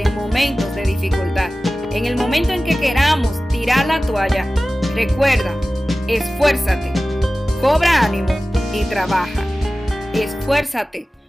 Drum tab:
HH |xxxx-xxxx-xx-xxx|xxxx--xxx-xx--xx|xxxx--xxxxxx-xxx|xxxx--xxxxxx-xox|
SD |----oo------o---|----oo------o---|----o-------o---|----oo------o---|
BD |o-o---o-o-o-----|--o---o-o-o---o-|o-o---o-o-o-----|--o---o-o-o---o-|

HH |x-xx--xxx-xx-xxx|
SD |----oo------o---|
BD |o-o---o-o-o-----|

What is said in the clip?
en momentos de dificultad. En el momento en que queramos tirar la toalla, recuerda, esfuérzate, cobra ánimo y trabaja. Esfuérzate,